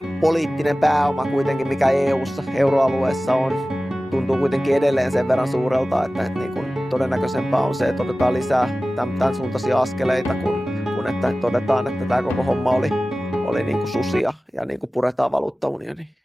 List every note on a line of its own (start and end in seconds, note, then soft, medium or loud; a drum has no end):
0.03 0.20 F#2 loud
0.03 0.20 C#4 medium
0.24 0.41 F#4 medium
0.44 0.78 C#3 medium
0.44 0.61 C#4 medium
0.64 0.81 A4 medium
0.84 1.19 F#2 medium
0.84 1.01 C#4 medium
1.04 1.21 A4 medium
1.24 1.59 C#3 medium
1.24 1.42 C#4 medium
1.45 1.62 A4 medium
1.65 2.00 F#2 medium
1.65 1.82 C#4 medium
1.85 2.03 F#4 medium
2.07 2.24 F#2 medium
2.07 2.24 C#4 medium
2.27 2.44 F#4 medium
2.47 2.82 C#3 medium
2.47 2.64 C#4 medium
2.67 2.84 A4 medium
2.87 3.21 F#2 loud
2.87 3.05 C#4 medium
3.07 3.25 A4 medium
3.28 3.62 C#3 medium
3.28 3.46 C#4 medium
3.50 3.67 A4 medium
3.68 4.03 F#2 medium
3.68 3.87 C#4 medium
3.91 4.07 F#4 medium
4.10 4.27 F#2 loud
4.10 4.28 C#4 medium
4.33 4.49 F#4 medium
4.52 4.86 C#3 medium
4.52 4.69 C#4 medium
4.72 4.89 A4 medium
4.93 5.26 F#2 medium
4.93 5.09 C#4 medium
5.13 5.30 A4 medium
5.33 5.68 C#3 medium
5.33 5.50 C#4 medium
5.54 5.71 A4 medium
5.74 6.09 F#2 medium
5.74 5.91 C#4 medium
5.95 6.12 F#4 medium
6.14 6.32 F#2 loud
6.14 6.32 C#4 medium
6.36 6.52 F#4 medium
6.56 6.90 C#3 medium
6.56 6.73 C#4 medium
6.76 6.93 A4 medium
6.96 7.31 F#2 loud
6.96 7.13 C#4 medium
7.16 7.34 A4 medium
7.37 7.72 C#3 medium
7.37 7.54 C#4 medium
7.58 7.75 A4 medium
7.79 8.12 F#2 medium
7.79 7.96 C#4 medium
7.99 8.16 F#4 medium
8.19 8.36 F#2 loud
8.19 8.37 C#4 medium
8.19 frame drum medium
8.41 8.57 G#4 medium
8.60 8.94 G#2 medium
8.60 8.78 C#4 medium
8.82 8.99 G#4 medium
9.00 9.35 F#2 loud
9.00 9.19 C#4 medium
9.22 9.39 G#4 medium
9.22 frame drum soft
9.42 9.76 G#2 medium
9.42 9.60 C#4 medium
9.63 9.80 G#4 medium
9.84 10.17 F#2 medium
9.84 10.01 C#4 medium
9.84 frame drum soft
10.05 10.21 F#4 medium
10.24 10.41 F#2 medium
10.24 10.42 C#4 medium
10.24 frame drum medium
10.46 10.62 G#4 medium
10.65 10.99 G#2 medium
10.65 10.83 C#4 medium
10.86 11.03 G#4 medium
11.06 11.40 F#2 loud
11.06 11.24 C#4 medium
11.26 11.44 G#4 medium
11.26 frame drum soft
11.47 11.81 G#2 medium
11.47 11.64 C#4 medium
11.68 11.85 G#4 medium
11.89 12.23 F#2 loud
11.89 12.06 C#4 medium
11.89 frame drum soft
12.10 12.26 F#4 medium
12.29 12.47 F#2 loud
12.29 12.47 C#4 medium
12.29 frame drum medium
12.51 12.67 G#4 medium
12.71 13.05 G#2 medium
12.71 12.88 C#4 medium
12.91 13.08 G#4 medium
13.11 13.46 F#2 loud
13.11 13.28 C#4 medium
13.33 13.50 G#4 medium
13.33 frame drum soft
13.52 13.87 G#2 medium
13.52 13.70 C#4 medium
13.73 13.90 G#4 medium
13.94 14.20 F#2 loud
13.94 14.11 C#4 medium
13.94 frame drum soft
14.14 14.20 F#4 medium